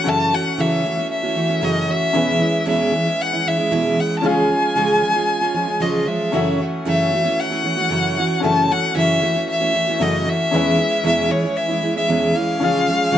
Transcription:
Already playing: upright piano E5, violin F#5
0.04 steel-string acoustic guitar F#2 C#3 E3 A3 C#4 F#4, upright piano C#4 F#4 A4
0.08 upright piano E5, violin A5
0.31 steel-string acoustic guitar E3 A3 C#4 F#4, violin F#5
0.58 steel-string acoustic guitar F#2 C#3 E3 A3 C#4 F#4, violin E5
0.83 steel-string acoustic guitar E3 A3 C#4 F#4
0.97 steel-string acoustic guitar E3 A3 C#4 F#4
1.11 violin E5
1.23 steel-string acoustic guitar E3 A3 C#4 F#4
1.35 steel-string acoustic guitar E3 A3 C#4 F#4
1.48 steel-string acoustic guitar E3 A3 C#4 F#4
1.61 steel-string acoustic guitar F#2 C#3 E3 A3 C#4 F#4, violin D#5
1.88 steel-string acoustic guitar E3 A3 C#4 F#4, violin E5
2.13 steel-string acoustic guitar E2 B2 E3 G#3 C#4 E4, upright piano C#4 G#4 B4 E5
2.39 steel-string acoustic guitar E3 G#3 C#4 E4
2.65 steel-string acoustic guitar E2 B2 E3 G#3 C#4 E4, violin E5
2.92 steel-string acoustic guitar E3 G#3 C#4 E4
3.06 steel-string acoustic guitar E3 G#3 C#4 E4
3.22 violin F#5
3.32 steel-string acoustic guitar E3 G#3 C#4 E4
3.45 steel-string acoustic guitar E3 G#3 C#4 E4, violin E5
3.58 steel-string acoustic guitar E3 G#3 C#4 E4
3.71 steel-string acoustic guitar E2 B2 E3 G#3 C#4 E4
3.97 steel-string acoustic guitar E3 G#3 C#4 E4, violin F#5
4.19 upright piano C#4, violin A5
4.23 steel-string acoustic guitar C#3 F3 G#3 C#4 F4, upright piano F4 G#4 F5, violin G#5
4.49 steel-string acoustic guitar F3 G#3 C#4 F4
4.75 steel-string acoustic guitar C#3 F3 G#3 C#4 F4
5.01 steel-string acoustic guitar F3 G#3 C#4 F4
5.15 steel-string acoustic guitar G#3 C#4 F4
5.41 steel-string acoustic guitar G#3 C#4 F4
5.54 steel-string acoustic guitar F3 G#3 C#4 F4
5.67 steel-string acoustic guitar G#3 C#4 F4
5.80 steel-string acoustic guitar C#3 F3 G#3 C#4 F4, violin D#5
6.06 steel-string acoustic guitar F3 G#3 C#4 F4, violin E5
6.32 steel-string acoustic guitar F#2 C#3 E3 A3 C#4 F#4, upright piano C#4 F#4 A4 E5
6.58 steel-string acoustic guitar E3 A3 C#4 F#4
6.85 steel-string acoustic guitar F#2 C#3 E3 A3 C#4 F#4, violin E5
7.11 steel-string acoustic guitar E3 A3 C#4 F#4
7.24 steel-string acoustic guitar E3 A3 C#4 F#4
7.40 violin F#5
7.50 steel-string acoustic guitar E3 A3 C#4 F#4
7.63 steel-string acoustic guitar E3 A3 C#4 F#4
7.77 steel-string acoustic guitar E3 A3 C#4 F#4
7.89 steel-string acoustic guitar F#2 C#3 E3 A3 C#4 F#4
8.17 steel-string acoustic guitar E3 A3 C#4 F#4
8.40 steel-string acoustic guitar F#2 C#3 E3 A3, upright piano C#4 F#4 A4, violin A5
8.44 steel-string acoustic guitar C#4 F#4, upright piano E5
8.69 steel-string acoustic guitar E3 A3 C#4 F#4, violin F#5
8.94 steel-string acoustic guitar F#2 C#3 E3 A3 C#4 F#4, violin E5
9.21 steel-string acoustic guitar E3 A3 C#4 F#4
9.34 steel-string acoustic guitar E3 A3 C#4 F#4
9.50 violin E5
9.60 steel-string acoustic guitar E3 A3 C#4 F#4
9.74 steel-string acoustic guitar E3 A3 C#4 F#4
9.87 steel-string acoustic guitar E3 A3 C#4 F#4
9.99 steel-string acoustic guitar F#2 C#3 E3 A3 C#4 F#4, upright piano C#4 F#4 A4 E5, violin D#5
10.26 steel-string acoustic guitar E3 A3 C#4 F#4, violin E5
10.51 steel-string acoustic guitar E2 B2 E3 G#3 C#4 E4, upright piano C#4 G#4 B4
10.55 upright piano E5
10.78 steel-string acoustic guitar E3 G#3 C#4 E4
11.03 steel-string acoustic guitar E2 B2 E3 G#3 C#4 E4, violin E5
11.29 steel-string acoustic guitar E3 G#3 C#4 E4, violin C#5
11.43 steel-string acoustic guitar E3 G#3 C#4 E4
11.57 violin E5
11.68 steel-string acoustic guitar E3 G#3 C#4 E4
11.81 steel-string acoustic guitar E3 G#3 C#4 E4
11.95 steel-string acoustic guitar E3 G#3 C#4 E4, violin E5
12.08 steel-string acoustic guitar E2 B2 E3 G#3 C#4 E4
12.33 steel-string acoustic guitar E3 G#3 C#4 E4, violin F5
12.60 steel-string acoustic guitar C#3 F3 G#3 C#4 F4, upright piano C#4 F4 G#4
12.64 upright piano F5
12.87 steel-string acoustic guitar F3 G#3 C#4 F4
13.12 steel-string acoustic guitar C#3 F3 G#3 C#4 F4

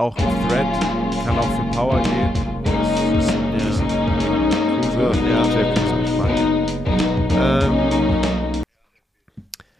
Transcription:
0.18 sub bass D#1, string section D#2 F#3 G#3 A#3 C#4 F4, kick, closed hi-hat
0.50 closed hi-hat
0.81 snare, closed hi-hat
1.12 open hi-hat
1.29 sub bass F#1, string section D#2 F#3 G#3 A#3 C#4 F4, kick
1.42 closed hi-hat
1.73 closed hi-hat
1.90 sub bass D#1, string section D#2 F#3 G#3 A#3 C#4 F4, kick
2.04 sub bass D#1, snare, closed hi-hat
2.23 kick
2.35 sub bass F1, kick, snare, closed hi-hat
2.66 sub bass F#1, string section F#2 G#3 A#3 C#4 D#4, kick, closed hi-hat
2.97 closed hi-hat
3.15 kick
3.28 snare, closed hi-hat
3.59 open hi-hat
3.76 sub bass F#1, string section F#2 G#3 A#3 C#4 D#4, kick
3.89 closed hi-hat
4.08 kick
4.20 closed hi-hat
4.39 sub bass A#1
4.51 snare, closed hi-hat
4.83 sub bass D#1, closed hi-hat
5.12 sub bass E1, string section F#3 G#3 B3 D#4, kick, closed hi-hat
5.44 closed hi-hat
5.76 snare, closed hi-hat
6.07 open hi-hat
6.24 sub bass F#1, string section F#3 G#3 B3 D#4, kick
6.37 closed hi-hat
6.68 closed hi-hat
6.86 sub bass E1, string section F#3 G#3 B3 D#4, kick
6.99 sub bass E1, snare, closed hi-hat
7.17 kick
7.29 sub bass B1, string section F#3 A#3 C#4 D#4, kick, snare, closed hi-hat
7.60 sub bass B1, string section F#3 A#3 C#4 D#4, kick, closed hi-hat
7.91 closed hi-hat
8.09 kick
8.23 snare, closed hi-hat
8.54 closed hi-hat

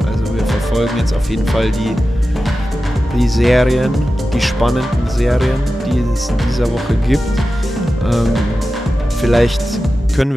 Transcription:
Already playing: analog synth pad D3 A#3 G4
0.00 analog synth lead A#4, kalimba A#4, kick, high conga, shaker
0.14 kick, low conga
0.25 kalimba C5, djembe tone, djembe bass, shaker
0.38 analog synth bass F1, analog synth lead C5, djembe slap, high conga, low conga, shaker
0.49 kalimba G4, analog synth lead D5, kick, clap, shaker
0.63 kalimba D5, djembe slap, djembe tone, high conga
0.75 kalimba D5, djembe tone, shaker
0.88 clap, shaker
0.99 analog synth bass G1, kalimba D4, analog synth lead A#4, kick, low conga, shaker
1.13 analog synth bass D1, kalimba D5, djembe slap
1.24 shaker
1.36 analog synth bass G1, kalimba A#4, djembe tone, high conga, shaker
1.48 kalimba G4, analog synth lead A#4, kick, clap, shaker
1.62 shaker
1.73 kalimba D5, high conga, shaker
1.86 mid tom, djembe slap, shaker
1.98 analog synth bass A#1, kick, djembe tone, shaker
2.22 kalimba D4, shaker
2.35 analog synth bass F1, djembe slap, high conga, low conga, shaker
2.47 kalimba D5, kick, clap, high conga, shaker
2.60 kalimba G5, high conga
2.71 analog synth bass G1, kalimba D4, djembe tone, low conga, shaker
2.85 kalimba D4, clap, djembe slap, djembe bass, shaker
2.96 analog synth bass C2, analog synth pad E3 C4, kalimba G4, analog synth lead A#4, kick, low conga, shaker
3.09 analog synth bass G1, kalimba G5, djembe slap
3.21 shaker
3.34 analog synth bass C2, high conga, shaker
3.44 analog synth lead C5, kalimba E5, kick, clap, shaker
3.59 shaker
3.70 kalimba G4, high conga, shaker
3.83 mid tom, djembe slap, low conga, shaker
3.94 analog synth lead A#4, kalimba A#4, kick, high conga, shaker
4.08 kick, low conga
4.19 kalimba C5, djembe tone, djembe bass, shaker
4.31 analog synth bass A#1, analog synth lead C5, djembe slap, high conga, low conga, shaker
4.43 kalimba G4, kick, clap, shaker
4.56 kalimba D5, djembe slap, high conga, djembe tone
4.68 kalimba D5, analog synth lead D5, djembe tone, shaker
4.82 clap, shaker
4.92 analog synth bass C2, kalimba D4, analog synth pad D4, analog synth lead E5, kick, low conga, shaker
5.06 analog synth bass G1, kalimba D5, djembe slap
5.17 shaker
5.30 analog synth bass C2, kalimba A#4, high conga, djembe tone, shaker
5.42 kalimba G4, analog synth lead D5, kick, clap, shaker
5.56 shaker
5.67 kalimba D5, high conga, shaker
5.80 mid tom, djembe slap, shaker
5.91 analog synth lead C5, kick, djembe tone, shaker
6.16 kalimba D4, shaker
6.29 analog synth bass G1, djembe slap, high conga, low conga, shaker
6.40 kalimba A#4, kick, clap, high conga, shaker
6.54 kalimba D5, high conga
6.65 kalimba E4, djembe tone, low conga, shaker
6.78 kalimba D5, clap, djembe slap, djembe bass, shaker
6.89 analog synth bass G1, analog synth pad D3 A#3, kalimba G4, kick, low conga, shaker
7.02 analog synth bass D1, kalimba G5, djembe slap
7.14 analog synth lead A#4, open hi-hat, shaker
7.27 analog synth bass G1, high conga, shaker
7.39 kalimba F5, kick, clap, shaker
7.52 shaker
7.63 kalimba G4, analog synth lead C5, open hi-hat, high conga, shaker
7.76 mid tom, djembe slap, low conga, shaker
7.87 kalimba A#4, kick, high conga, shaker
8.01 kick, low conga
8.12 kalimba C5, open hi-hat, djembe tone, djembe bass, shaker
8.25 analog synth bass F1, analog synth lead D5, djembe slap, high conga, low conga, shaker
8.37 kalimba G4, analog synth lead C5, kick, clap, shaker
8.49 kalimba D5, djembe slap, high conga, djembe tone
8.61 kalimba D5, open hi-hat, djembe tone, shaker
8.75 clap, shaker
8.86 analog synth bass G1, kalimba D4, analog synth lead D5, kick, low conga, shaker
8.99 analog synth bass D1, kalimba D5, djembe slap
9.10 open hi-hat, shaker
9.23 analog synth bass G1, kalimba A#4, djembe tone, high conga, shaker
9.35 kalimba G4, kick, clap, shaker
9.49 shaker
9.60 kalimba D5, open hi-hat, high conga, shaker
9.73 mid tom, djembe slap, shaker
9.84 analog synth bass A#1, kick, djembe tone, shaker
10.09 kalimba D4, open hi-hat, shaker

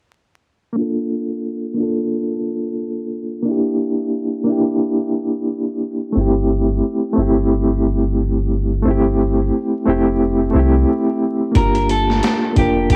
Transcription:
0.73 reed electric piano A#3 D4
0.78 reed electric piano F4 A4
1.74 reed electric piano A#3 D4
1.80 reed electric piano F4 A4
3.42 reed electric piano A#3 D4
3.48 reed electric piano E4 G4
4.44 reed electric piano A#3 D4
4.50 reed electric piano E4 G4
6.12 sub bass G1, reed electric piano A3 C4
6.18 reed electric piano E4 G4
7.13 reed electric piano A3 C4
7.17 sub bass G1, reed electric piano E4
7.22 reed electric piano G4
8.82 sub bass G1, reed electric piano A3 C4
8.88 reed electric piano E4 G4
9.85 sub bass F1, reed electric piano A3 C4 E4
9.89 reed electric piano G4
10.50 sub bass C2, reed electric piano A3 C4
10.56 reed electric piano E4 G4
11.52 sub bass G1, reed electric piano A#3 D4, kick, closed hi-hat
11.56 reed electric piano F4 G4, clean electric guitar A#4
11.75 closed hi-hat
11.89 clean electric guitar A4, closed hi-hat
12.10 snare
12.23 snare, closed hi-hat
12.53 sub bass F1, reed electric piano A#3 D4, kick, closed hi-hat
12.58 reed electric piano F4 A#4, clean electric guitar G4
12.90 clean electric guitar G4, kick, closed hi-hat

